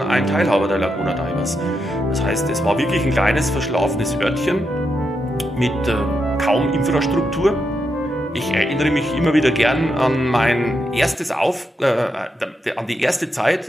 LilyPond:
<<
  \new Staff \with { instrumentName = "Pipe organ" } { \time 12/8 \key g \mixolydian \tempo 4. = 64 << { f'16 a'16 b'16 c''16 d''16 e''16 f''8 d''8 b'8 a'16 g'16 a'16 b'16 c''16 d''16 c''8 b'8 a'8 | g'8 d''8 c''8 b'8 a'8 g'8 a'16 b'16 cis''16 d''16 e''16 cis''16 b'8. a'16 cis''8 | d''8. c''16 b'8 a'16 g'16 a'16 b'16 c''16 d''16 g'8. a'16 b'8 g'4. | } \\ { d'4. b8 c'8 d'8 e'2. | d'4. b4. cis'2. | d'4. e'4. d'4. b4. | } >> }
  \new Staff \with { instrumentName = "Pipe organ" } { \clef bass \time 12/8 \key g \mixolydian <g, g>8. <f, f>16 <e, e>8 <d, d>16 <c, c>16 <d, d>16 <e, e>16 <f, f>16 <g, g>16 <c, c>8. <d, d>16 <e, e>8 <c, c>4. | <b,, b,>16 <a,, a,>16 <b,, b,>16 <c, c>16 <d, d>16 <e, e>16 <d, d>8. <c, c>16 <b,, b,>16 <c, c>16 <cis, cis>4. <b,, b,>16 <a,, a,>16 <cis, cis>16 <b,, b,>16 <a,, a,>16 <g,, g,>16 | <fis,, fis,>16 <a,, a,>16 <b,, b,>16 <c, c>16 <d, d>16 <e, e>16 <fis, fis>8 <d, d>8 <c, c>8 <b,, b,>16 <a,, a,>16 <b,, b,>16 <c, c>16 <d, d>16 <e, e>16 <d, d>8 <c, c>8 <b,, b,>8 | }
>>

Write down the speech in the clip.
ein Teilhaber der Laguna Divers. Das heißt, es war wirklich ein kleines verschlafenes Örtchen mit äh, kaum Infrastruktur. Ich erinnere mich immer wieder gern an mein erstes Auf, äh, an die erste Zeit,